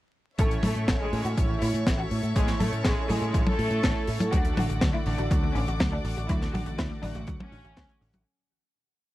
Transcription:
0.39 picked electric bass A1, analog polysynth A2 A3 C#4 E4 C#5, violin section A3 A4, string section A4 C#5 E5 C#6, kick, closed hi-hat
0.51 closed hi-hat
0.63 picked electric bass A2, violin section A3 A4, open hi-hat, high tom
0.75 picked electric bass A2, closed hi-hat
0.88 picked electric bass A1, kick, snare, closed hi-hat
1.01 violin section G#3 G#4
1.13 analog polysynth A2 A3 C#4 E4 C#5, picked electric bass A2, open hi-hat
1.25 picked electric bass A2, violin section F#4, closed hi-hat
1.37 picked electric bass A1, kick, closed hi-hat
1.62 picked electric bass A2, violin section E4, open hi-hat
1.74 picked electric bass A2, closed hi-hat
1.87 picked electric bass A1, kick, snare, closed hi-hat
1.99 violin section F#4
2.11 picked electric bass A2, open hi-hat
2.23 picked electric bass A2, closed hi-hat
2.36 picked electric bass A1, analog polysynth A2 A3 C#4 E4 C#5, violin section G#3 G#4, kick, closed hi-hat
2.47 snare, closed hi-hat
2.60 picked electric bass A2, violin section A3 A4, open hi-hat, high tom
2.73 picked electric bass A2, closed hi-hat
2.84 picked electric bass A1, violin section G#3 G#4, kick, snare, closed hi-hat
3.09 analog polysynth A2 A3 C#4 E4 C#5, picked electric bass A2, violin section G#3 G#4, open hi-hat, high tom
3.22 picked electric bass A2, closed hi-hat
3.34 picked electric bass A1, kick, closed hi-hat
3.47 violin section A3 A4, high tom
3.59 picked electric bass A2, open hi-hat
3.71 picked electric bass A2, closed hi-hat
3.83 picked electric bass A1, kick, snare, closed hi-hat
4.07 picked electric bass A2, open hi-hat
4.20 picked electric bass A2, closed hi-hat, high tom
4.32 picked electric bass D2, analog polysynth D3 A3 D4 F#4 D5, synth arpeggio sound F#3, violin section F#4, string section F#5 D6, kick, closed hi-hat
4.45 synth arpeggio sound A3, closed hi-hat
4.57 picked electric bass A1, synth arpeggio sound D4, violin section F#4, open hi-hat, high tom
4.69 picked electric bass A1, synth arpeggio sound F#4, closed hi-hat
4.81 picked electric bass D2, synth arpeggio sound F#3, kick, snare, closed hi-hat
4.94 synth arpeggio sound A3, violin section E4
5.06 picked electric bass A1, analog polysynth D3 A3 D4 F#4 D5, synth arpeggio sound D4, open hi-hat
5.18 picked electric bass A1, violin section D4, synth arpeggio sound F#4, closed hi-hat
5.31 picked electric bass D2, synth arpeggio sound F#3, kick, closed hi-hat
5.43 synth arpeggio sound A3
5.55 picked electric bass A1, violin section C#4, synth arpeggio sound D4, open hi-hat
5.68 picked electric bass A1, synth arpeggio sound F#4, closed hi-hat
5.80 picked electric bass D2, synth arpeggio sound F#3, kick, snare, closed hi-hat
5.92 synth arpeggio sound A3, violin section D4
6.04 picked electric bass A1, synth arpeggio sound D4, open hi-hat
6.17 picked electric bass A1, synth arpeggio sound F#4, closed hi-hat
6.29 picked electric bass D2, analog polysynth D3 A3 D4 F#4 D5, synth arpeggio sound F#3, violin section E4, kick, closed hi-hat
6.41 synth arpeggio sound A3, snare, closed hi-hat
6.54 picked electric bass A1, synth arpeggio sound D4, violin section F#4, open hi-hat, high tom
6.66 picked electric bass A1, synth arpeggio sound F#4, closed hi-hat
6.78 picked electric bass D2, synth arpeggio sound F#3, violin section E4, kick, snare, closed hi-hat
6.91 synth arpeggio sound A3
7.03 picked electric bass A1, analog polysynth D3 A3 F#4 F#5, synth arpeggio sound D4, violin section D4, open hi-hat, high tom
7.15 picked electric bass A1, synth arpeggio sound F#4, closed hi-hat
7.27 picked electric bass D2, synth arpeggio sound F#3, kick, closed hi-hat
7.40 synth arpeggio sound A3, violin section C#4, high tom
7.52 picked electric bass A1, synth arpeggio sound D4, open hi-hat
7.64 picked electric bass A1, synth arpeggio sound F#4, closed hi-hat
7.77 picked electric bass D2, synth arpeggio sound F#3, kick, snare, closed hi-hat
7.89 synth arpeggio sound A3, closed hi-hat
8.01 picked electric bass A1, synth arpeggio sound D4, open hi-hat
8.13 synth arpeggio sound F#4, closed hi-hat, high tom

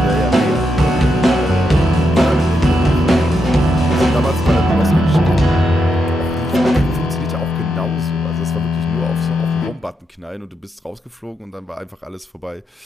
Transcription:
Already playing: distorted electric guitar B2 F#3, clean electric guitar B2 F#3 A3 D4 F#4
0.09 fingered electric bass B1, distorted electric guitar F#3 B3, open hi-hat
0.31 fingered electric bass A2, distorted electric guitar B2 F#3 B3, clean electric guitar F#3 A3 D4 F#4, snare, open hi-hat
0.55 fingered electric bass B1, open hi-hat
0.77 fingered electric bass B1, clean electric guitar B2 F#3 A3 D4 F#4, kick, open hi-hat
1.01 fingered electric bass B1, distorted electric guitar B3, clean electric guitar D4 F#4, kick, open hi-hat
1.05 distorted electric guitar F#3, clean electric guitar A3
1.23 fingered electric bass B1, distorted electric guitar B2 F#3 B3, clean electric guitar F#3 A3, snare, open hi-hat
1.27 clean electric guitar D4 F#4
1.46 fingered electric bass F#1, distorted electric guitar B3, clean electric guitar D4 F#4, open hi-hat
1.51 distorted electric guitar F#3, clean electric guitar A3
1.70 fingered electric bass E1, distorted electric guitar E2 B2 E3, clean electric guitar E2 B2 F#3 A3 D4 E4, kick, open hi-hat
1.93 fingered electric bass E1, distorted electric guitar E3, open hi-hat
1.97 distorted electric guitar B2
2.15 fingered electric bass D2, distorted electric guitar E2 B2, clean electric guitar F#3 A3 D4 E4, snare, open hi-hat
2.20 distorted electric guitar E3
2.40 fingered electric bass E1, open hi-hat
2.62 fingered electric bass E1, clean electric guitar E2 B2 F#3 A3 D4 E4, kick, open hi-hat
2.84 fingered electric bass E1, distorted electric guitar B2 E3, clean electric guitar A3 D4 E4, kick, open hi-hat
2.88 clean electric guitar F#3
3.07 fingered electric bass E1, distorted electric guitar E2 B2, clean electric guitar F#3 A3 D4 E4, snare, open hi-hat
3.12 distorted electric guitar E3
3.30 fingered electric bass B1, distorted electric guitar E3, clean electric guitar F#3 A3 D4 E4, open hi-hat
3.35 distorted electric guitar B2
3.44 snare
3.53 fingered electric bass E1, clean electric guitar E2 B2 F#3 A3 D4 E4, distorted electric guitar E2 B2, kick, open hi-hat
3.58 distorted electric guitar E3
3.77 fingered electric bass E1, distorted electric guitar B2 E3, open hi-hat
3.89 snare
3.99 fingered electric bass D2, distorted electric guitar E2 B2 E3, clean electric guitar F#3 A3 D4 E4, snare, open hi-hat
4.24 fingered electric bass E1, open hi-hat
4.45 fingered electric bass E1, clean electric guitar E2 B2 F#3 A3 D4 E4, kick, snare
4.69 fingered electric bass E1, distorted electric guitar E3, clean electric guitar F#3 A3 D4 E4, high tom
4.73 distorted electric guitar B2
4.81 high tom
4.91 fingered electric bass E1, distorted electric guitar E2 B2 E3, clean electric guitar F#3 A3 D4, mid tom
4.96 clean electric guitar E4
5.14 fingered electric bass B1, distorted electric guitar E3, clean electric guitar F#3 A3 D4 E4, floor tom
5.19 distorted electric guitar B2
5.26 floor tom
5.37 fingered electric bass E1, clean electric guitar E2 B2 E3 G#3 B3, distorted electric guitar E2 B2, kick, crash
5.42 distorted electric guitar E3, clean electric guitar E4
6.53 snare
6.65 snare
6.76 kick

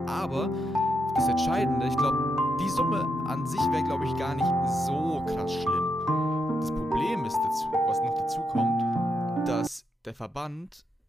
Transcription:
Already playing: felt piano F2 C3 F3, celesta G5
0.35 felt piano G3
0.75 celesta A5
1.16 felt piano E2, celesta G5
1.57 felt piano C3
1.98 felt piano D3, celesta D6
2.38 celesta C6
2.77 felt piano E3, celesta C6
3.58 felt piano F2, celesta A5
4.00 felt piano C3
4.41 felt piano F3, celesta G5
5.25 felt piano A3
5.67 celesta D6
6.07 felt piano D#3, celesta C6
6.49 felt piano A#3
6.90 felt piano G4, celesta A#5
7.34 celesta A5
7.73 felt piano A#4, celesta G5
8.55 felt piano A#2, celesta G5
8.95 felt piano F3
9.36 felt piano D4

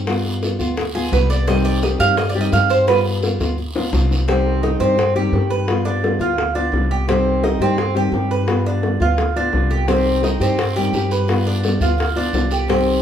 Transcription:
Already playing: upright bass G2
0.07 nylon-string guitar G3 B3 F4, high bongo, long guiro
0.25 high bongo
0.42 nylon-string guitar G3 B3 F4, high bongo, short guiro
0.59 upright bass D2, nylon-string guitar B3 F4, high bongo, short guiro
0.77 muted nylon-string guitar stroke, high bongo, long guiro
0.95 nylon-string guitar B3 F4, cuban tres G#4
1.11 upright bass C2, nylon-string guitar G3 B3 F4, cuban tres B4, high bongo, low bongo, short guiro
1.30 cuban tres D5, high bongo, short guiro
1.48 nylon-string guitar C3 D#3 G3 C4 G4, cuban tres D#5, high bongo, long guiro
1.65 cuban tres D5, high bongo
1.82 nylon-string guitar D#3 G3 C4 G4, cuban tres D#5, high bongo, short guiro
1.99 upright bass G2, nylon-string guitar D#3 G3 C4 G4, cuban tres F5, high bongo, short guiro
2.17 cuban tres D#5, muted nylon-string guitar stroke, high bongo, long guiro
2.29 cuban tres D5
2.35 nylon-string guitar D#3 G3 C4 G4
2.41 cuban tres D#5
2.52 upright bass G2, nylon-string guitar D#3 G3 C4 G4, cuban tres F5, high bongo, low bongo, short guiro
2.70 cuban tres C5, high bongo, short guiro
2.87 nylon-string guitar G3 B3 F4, cuban tres B4, high bongo, long guiro
3.05 high bongo
3.22 nylon-string guitar G3 B3 F4, high bongo, short guiro
3.39 upright bass D2, nylon-string guitar B3 F4, high bongo, short guiro
3.58 muted nylon-string guitar stroke, long guiro
3.76 nylon-string guitar B3 F4, low bongo
3.92 upright bass C2, nylon-string guitar G3 B3 F4, low bongo, short guiro
4.11 low bongo, short guiro
4.27 nylon-string guitar C3 D#3 G3 C4 G4, cuban tres C4, high bongo
4.47 high bongo
4.62 nylon-string guitar D#3 G3 C4 G4, cuban tres D#4, high bongo
4.80 upright bass G2, nylon-string guitar D#3 G3 C4 G4, cuban tres C4, high bongo
4.98 muted nylon-string guitar stroke, high bongo
5.16 nylon-string guitar D#3 G3 C4 G4, cuban tres G4
5.32 upright bass G2, nylon-string guitar D#3 G3 C4 G4, high bongo, low bongo
5.50 cuban tres B4, high bongo
5.68 nylon-string guitar G3 B3 F4, high bongo
5.85 cuban tres D4, high bongo
6.03 nylon-string guitar G3 B3 F4, high bongo
6.19 upright bass D2, nylon-string guitar B3 F4, cuban tres F4, high bongo
6.38 muted nylon-string guitar stroke, high bongo
6.55 nylon-string guitar B3 F4, cuban tres D4
6.72 upright bass C2, nylon-string guitar G3 B3 F4, high bongo, low bongo
6.91 cuban tres G4, high bongo
7.07 nylon-string guitar C3 D#3 G3 C4 G4, cuban tres C4, high bongo
7.27 high bongo
7.43 nylon-string guitar D#3 G3 C4 G4, cuban tres D#4, high bongo
7.59 upright bass G2, nylon-string guitar D#3 G3 C4 G4, cuban tres C4, high bongo
7.78 muted nylon-string guitar stroke, high bongo
7.95 nylon-string guitar D#3 G3 C4 G4, cuban tres G4
8.12 upright bass G2, nylon-string guitar D#3 G3 C4 G4, high bongo, low bongo
8.31 cuban tres B4, high bongo
8.47 nylon-string guitar G3 B3 F4, high bongo
8.66 cuban tres D4, high bongo
8.82 nylon-string guitar G3 B3 F4, high bongo
9.00 upright bass D2, nylon-string guitar B3 F4, cuban tres F4, high bongo
9.18 muted nylon-string guitar stroke, high bongo
9.36 nylon-string guitar B3 F4, cuban tres D4
9.53 upright bass C2, nylon-string guitar G3 B3 F4, high bongo, low bongo
9.71 cuban tres G4, high bongo
9.87 nylon-string guitar C3 D#3 G3 C4 G4, cuban tres C4, high bongo, long guiro
10.06 high bongo
10.22 nylon-string guitar D#3 G3 C4 G4, cuban tres D#4, high bongo, short guiro
10.40 upright bass G2, nylon-string guitar D#3 G3 C4 G4, cuban tres C4, high bongo, short guiro
10.58 muted nylon-string guitar stroke, high bongo, long guiro
10.76 nylon-string guitar D#3 G3 C4 G4, cuban tres G4
10.93 upright bass G2, nylon-string guitar D#3 G3 C4 G4, high bongo, low bongo, short guiro
11.11 cuban tres B4, high bongo, short guiro
11.28 nylon-string guitar G3 B3 F4, high bongo, long guiro
11.47 cuban tres D4, high bongo
11.63 nylon-string guitar G3 B3 F4, high bongo, short guiro
11.80 upright bass D2, nylon-string guitar B3 F4, cuban tres F4, high bongo, short guiro
11.98 muted nylon-string guitar stroke, high bongo, long guiro
12.16 nylon-string guitar B3 F4, cuban tres D4
12.33 upright bass C2, nylon-string guitar G3 B3 F4, high bongo, low bongo, short guiro
12.51 cuban tres G4, high bongo, short guiro
12.68 nylon-string guitar C3 D#3 G3 C4 G4, cuban tres C4, high bongo, long guiro
12.87 high bongo

